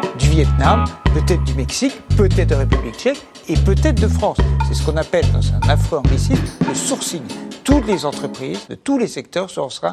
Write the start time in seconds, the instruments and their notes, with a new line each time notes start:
0.02 cross-stick, closed hi-hat
0.22 fingered electric bass C#2, closed hi-hat
0.44 closed hi-hat
0.64 fingered electric bass E2, clean electric guitar G#3 C#4 E4 G#4, closed hi-hat
0.86 closed hi-hat
1.06 fingered electric bass C#2, kick, cross-stick, closed hi-hat
1.27 closed hi-hat
1.47 closed hi-hat
1.69 closed hi-hat
1.89 closed hi-hat
2.10 fingered electric bass F#1, closed hi-hat
2.31 fingered electric bass A1, closed hi-hat
2.51 closed hi-hat
2.72 kick, cross-stick, closed hi-hat
2.94 closed hi-hat
3.14 closed hi-hat
3.35 closed hi-hat
3.55 fingered electric bass C#2, closed hi-hat
3.77 closed hi-hat
3.97 fingered electric bass E2, closed hi-hat, tambourine
4.19 closed hi-hat
4.39 fingered electric bass C#2, kick, cross-stick, closed hi-hat
4.60 closed hi-hat, high woodblock
4.80 closed hi-hat, tambourine
5.02 closed hi-hat
5.22 fingered electric bass F#1, closed hi-hat
5.44 closed hi-hat
5.62 fingered electric bass G#1, closed hi-hat, tambourine, high woodblock
5.84 closed hi-hat
6.05 fingered electric bass F#1, kick, snare
6.34 snare
6.46 tambourine
6.61 snare
6.68 high woodblock
6.88 closed hi-hat
7.10 closed hi-hat
7.29 clean electric guitar G#3 C#4 E4 G#4, closed hi-hat, tambourine
7.51 closed hi-hat
7.71 kick, cross-stick, closed hi-hat
7.92 closed hi-hat, high woodblock
8.12 clean electric guitar G#3 C#4 E4 G#4, closed hi-hat, tambourine
8.34 closed hi-hat
8.54 closed hi-hat